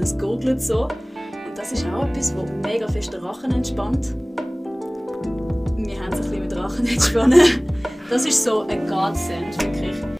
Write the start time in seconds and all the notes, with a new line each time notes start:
0.00 C2 G3 A3 D4, kick, closed hi-hat
0.05 E4
0.46 closed hi-hat
0.74 kick
0.90 snare, closed hi-hat
1.16 E4 A4
1.33 D4 G4, closed hi-hat
1.60 B3 E4, closed hi-hat
1.73 E2 G#3 B3 D4, closed hi-hat
1.78 G#3 E4
1.85 F4
2.02 F3 B3, kick
2.20 D2, closed hi-hat
2.47 closed hi-hat
2.63 snare, closed hi-hat
2.89 kick
3.06 snare, closed hi-hat
3.34 closed hi-hat
3.48 A1 G3 B3 C4, kick, closed hi-hat
3.53 E4
3.93 kick, closed hi-hat
4.37 C4 E4, snare, closed hi-hat
4.65 E4 G4
4.81 A4, closed hi-hat
5.08 G4 B4, closed hi-hat
5.21 G1 F3 A3 B3, closed hi-hat
5.26 E4
5.50 kick
5.66 F1, kick, closed hi-hat
5.95 closed hi-hat
6.08 G1 F3 A3, closed hi-hat
6.12 B3 D4, snare
6.54 snare, closed hi-hat
6.82 closed hi-hat
6.95 C2 E3 G3 A3, kick, closed hi-hat
7.00 D4
7.41 closed hi-hat
7.68 kick, closed hi-hat
7.84 snare, closed hi-hat
8.12 C4 E4
8.27 A4, closed hi-hat
8.55 E4 G4, closed hi-hat
8.69 E3 G#3 B3 D4 F4, closed hi-hat
8.74 C#4
8.81 D4
8.99 B3 E4
9.14 E2 B3 F4, closed hi-hat
9.42 D4 G#4
9.56 G1 F3 A3 B3 E4, snare, closed hi-hat
9.61 D4
9.85 A3 D4
10.01 F1, snare, closed hi-hat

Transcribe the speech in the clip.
es gurgelt so. Und das ist auch etwas, das mega fest den Rachen entspannt. Wir haben es ein bisschen mit Rachen entspannen. Das ist so ein Godsend, wirklich.